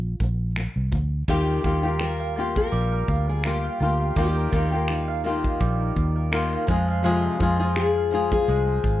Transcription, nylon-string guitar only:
0.20 A#2 F3
0.56 A#2 F3
0.92 A#2 F3
1.28 D#3 A#3 F4 G4
1.63 D#3 A#3 F4 G4
1.83 A#3 F4 G4
2.37 A#3 F4 G4
3.46 A#3 F4 G4
3.82 A#3 F4 G4
4.16 D#3 A#3 F4 G4
4.52 D#3 A#3 F4 G4
4.72 A#3 F4 G4
5.24 D#3 A#3 F4 G4
6.31 D#3 A#3 F4 G4
6.67 F3 G#3 F4 G#4
7.03 F2 C3 F3 G#3 F4 G#4
7.39 F3 G#3 F4 G#4
7.60 F3 G#3 F4 G#4
8.11 F3 G#3 F4 G#4

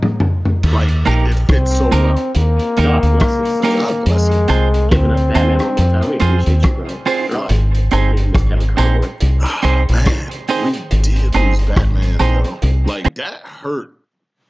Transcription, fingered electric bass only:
0.64 D#2
1.07 A#1
1.50 C2
1.93 D2
2.36 D#2
2.79 D#2
3.03 D2
4.06 F2
4.50 C2
4.92 D2
5.36 D#2
5.79 F2
6.22 F2
6.47 D#2
7.50 G#1
7.93 G1
8.35 G#1
8.79 A#1
9.22 C2
9.64 C2
9.89 A#1
10.92 G#1
11.35 G1
11.77 G#1
12.20 A#1
12.63 C2

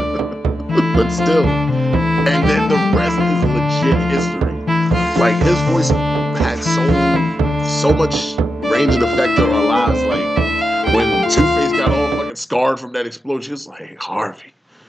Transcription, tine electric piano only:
Already playing: D4
0.69 E3
0.93 F3
1.18 F3
1.43 D3
1.68 C3
1.95 E3
2.44 G3
2.57 A3
2.68 G3
2.75 F3
2.82 G3
2.93 F3
3.18 F3
3.43 D3
3.81 E3
3.93 F3
4.67 E3
4.91 F3
5.16 F3
5.41 D3
5.66 C3
5.90 D3
6.65 E3
6.90 F3
7.14 E3
7.39 D3
8.63 D4
8.76 E4
8.88 F4
9.03 F4
9.26 E4
9.39 D4
9.51 D4
9.76 B3
9.90 C4
10.14 D4
10.37 E4
10.83 G4 A4
11.02 G4
11.26 F4
11.37 F4
11.74 E4
11.87 D4

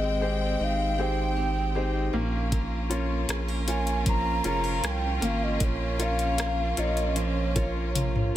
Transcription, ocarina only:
Already playing: D#5
0.64 F5
1.01 G5
3.68 G#5
4.09 A#5
4.46 A#5
4.85 G#5
4.90 G5
5.24 F5
5.44 D#5
5.64 C#5
6.02 F5
6.79 D#5
7.18 C#5

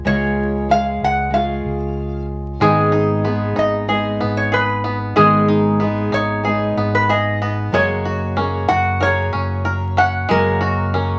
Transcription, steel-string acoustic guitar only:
0.05 C#3 G#3 C#4 F4 G#4
0.69 G#3 C#4 G#4
1.30 G#3 C#4
1.35 F4 G#4
2.60 G#2 D#3 G#3 B3 D#4 G#4
3.24 G#3 B3 D#4 G#4
3.88 G#3 B3 D#4
3.93 G#4
5.16 G#2 D#3 G#3 B3 D#4 G#4
5.80 G#3 B3 D#4 G#4
6.43 G#3 B3
6.47 D#4 G#4
7.72 F#3 A#3 C#4 F#4 G#4
8.38 A#3 C#4 F#4 G#4
9.00 A#3 C#4
9.04 F#4 G#4
10.30 F#3 A#3 C#4 F#4 G#4
10.94 A#3 C#4 F#4 G#4

